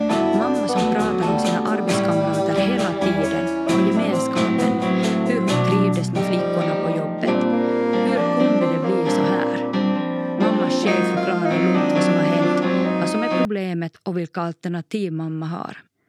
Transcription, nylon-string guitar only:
0.09 0.97 G3 medium
0.09 0.54 B3 medium
0.09 0.54 F#4 soft
0.09 0.55 A4 medium
0.76 1.18 B3 medium
0.76 1.18 F#4 medium
0.76 1.18 A4 medium
0.98 1.86 D3 soft
1.21 1.85 B3 soft
1.21 1.86 F#4 medium
1.21 1.86 A4 medium
1.88 2.76 A2 medium
1.88 2.53 G3 medium
1.88 2.53 C#4 soft
1.88 2.53 E4 medium
2.56 2.98 G3 medium
2.56 2.98 C#4 medium
2.56 2.98 E4 medium
2.79 3.66 E3 medium
3.01 3.65 G3 medium
3.01 3.65 C#4 medium
3.01 3.65 E4 medium
3.68 4.56 A2 medium
3.68 4.13 F#3 medium
3.68 4.13 C4 soft
3.68 4.13 E4 medium
4.35 4.77 F#3 medium
4.35 4.77 C4 medium
4.35 4.77 E4 medium
4.59 5.46 A2 soft
4.82 5.45 F#3 medium
4.82 5.45 C4 medium
4.82 5.45 E4 medium
5.48 6.35 B2 medium
5.48 5.92 F#3 medium
5.48 5.92 A3 medium
5.48 5.92 D4 medium
6.15 6.56 A3 medium
6.15 6.56 D#4 medium
6.15 6.56 G4 medium
6.37 7.24 F3 soft
6.60 7.23 A3 medium
6.60 7.23 D#4 medium
6.60 7.24 G4 medium
7.27 8.14 A#2 medium
7.27 7.90 G3 medium
7.27 7.90 C4 medium
7.27 7.91 D4 medium
7.93 8.34 G3 medium
7.93 8.34 C4 medium
7.93 8.34 D4 medium
8.17 9.03 F3 medium
8.39 9.02 G3 medium
8.39 9.02 C4 medium
8.39 9.02 D4 medium
9.05 9.92 A#2 medium
9.05 9.69 G3 medium
9.05 9.69 C4 medium
9.05 9.69 D4 medium
9.73 10.36 G3 medium
9.73 10.36 C4 medium
9.73 10.36 D4 medium
9.95 10.82 F3 soft
10.40 10.81 G3 medium
10.40 10.81 C4 medium
10.40 10.81 D4 medium
10.84 11.71 G#2 medium
10.84 11.28 F#3 medium
10.84 11.28 C4 medium
10.84 11.28 F4 medium
11.51 11.92 F#3 medium
11.51 11.91 C4 medium
11.51 11.92 F4 medium
11.74 12.60 D#3 medium
11.95 12.36 F#3 medium
11.95 12.36 C4 medium
11.95 12.37 F4 medium
12.41 12.59 F#3 medium
12.41 12.59 C4 medium
12.41 12.59 F4 medium
12.62 13.45 G#2 medium
12.62 13.06 F#3 medium
12.62 13.07 C4 medium
12.62 13.07 F4 medium
13.30 13.45 F#3 medium
13.30 13.45 C4 medium
13.30 13.45 F4 medium

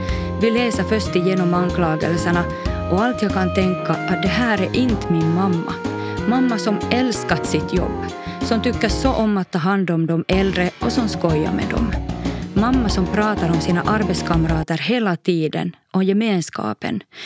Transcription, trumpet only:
0.00 0.38 C5 medium
0.42 1.07 C5 medium
1.05 1.56 D#5 medium
1.55 2.02 C5 medium
2.02 2.68 C5 medium
2.66 3.28 D#5 medium
3.29 3.97 D#5 medium
3.95 4.11 F5 medium
4.12 4.28 F5 medium
4.26 4.63 D#5 medium
4.91 5.57 G#4 medium
5.55 6.22 A#4 medium
6.20 6.69 B4 medium
6.68 7.13 G#4 medium
7.14 7.32 G#4 medium
7.31 7.80 A#4 medium
7.78 7.96 G#4 medium
7.95 8.10 G4 medium
8.10 9.34 F4 medium

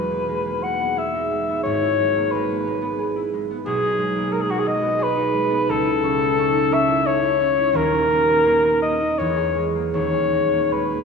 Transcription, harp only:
0.00 1.68 E1 medium
0.00 1.68 E2 medium
0.00 0.27 G#3 soft
0.00 0.80 B3 soft
0.00 1.13 D#4 soft
0.11 0.42 A#3 soft
0.29 0.62 G#3 medium
0.46 0.76 A#3 soft
0.63 1.30 G#3 soft
0.81 1.47 B3 soft
0.97 2.97 G#4 soft
1.14 1.68 D#4 medium
1.31 1.98 G#3 soft
1.49 2.81 B3 medium
1.65 3.70 G#1 medium
1.82 3.15 E4 soft
1.99 2.34 G#3 medium
2.16 2.45 A#3 medium
2.35 2.66 G#3 medium
2.51 2.79 A#3 soft
2.68 3.32 G#3 medium
2.82 3.49 B3 medium
2.99 4.98 G#4 medium
3.16 3.70 E4 medium
3.34 3.97 G#3 soft
3.51 4.80 B3 medium
3.66 5.71 B1 medium
3.82 5.14 D#4 medium
3.98 4.32 G#3 medium
4.16 4.45 A#3 soft
4.33 4.65 G#3 medium
4.49 4.78 A#3 medium
4.66 5.33 G#3 medium
4.82 5.49 B3 medium
4.99 5.71 G#4 medium
5.15 5.71 D#4 medium
5.34 5.72 G#3 medium
5.50 5.71 B3 medium
5.69 7.78 C#2 medium
5.85 6.87 E4 medium
6.03 6.37 C#4 medium
6.22 6.50 D#4 medium
6.38 6.70 C#4 medium
6.53 6.83 D#4 soft
6.71 7.07 C#4 medium
6.88 7.21 E4 medium
7.08 7.39 C#4 medium
7.22 7.56 E4 medium
7.40 7.78 C#4 medium
7.58 7.78 E4 medium
7.73 9.19 D#1 medium
7.73 9.20 D#2 medium
7.93 9.20 G4 medium
8.10 8.44 A#3 medium
8.29 8.58 B3 medium
8.45 8.80 A#3 medium
8.62 8.93 B3 soft
8.82 9.21 A#3 medium
9.00 9.21 D#4 medium
9.19 9.98 E2 medium
9.36 10.11 G#4 medium
9.55 10.31 G#3 soft
9.75 10.08 A#3 soft
9.93 11.04 D#1 medium
9.93 11.04 D#2 medium
10.13 11.04 G#4 soft
10.32 10.70 G#3 soft
10.53 10.86 A#3 soft
10.71 11.04 G#3 medium
10.91 11.04 A#3 soft

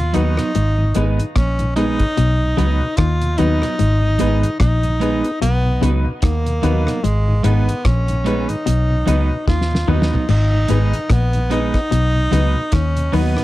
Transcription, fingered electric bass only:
0.00 0.12 D#2 loud
0.16 0.38 D#2 medium
0.56 0.94 G#1 loud
0.97 1.18 G#1 loud
1.36 1.96 A#1 medium
2.18 2.56 B1 loud
2.59 2.80 C#2 medium
2.98 3.36 D#2 medium
3.40 3.62 D#2 medium
3.81 4.18 G#1 loud
4.21 4.43 G#1 medium
4.61 5.21 A#1 medium
5.42 5.80 B1 medium
5.83 6.05 C#2 medium
6.23 6.61 D#2 medium
6.64 6.86 D#2 medium
7.04 7.42 G#1 loud
7.45 7.67 G#1 loud
7.86 8.46 A#1 medium
8.68 9.05 B1 medium
9.08 9.29 C#2 medium
9.48 9.86 D#2 medium
9.88 10.10 D#2 medium
10.29 10.67 G#1 loud
10.70 10.92 G#1 medium
11.10 11.70 A#1 medium
11.92 12.30 B1 medium
12.32 12.54 C#2 medium
12.73 13.11 D#2 medium
13.14 13.35 D#2 medium

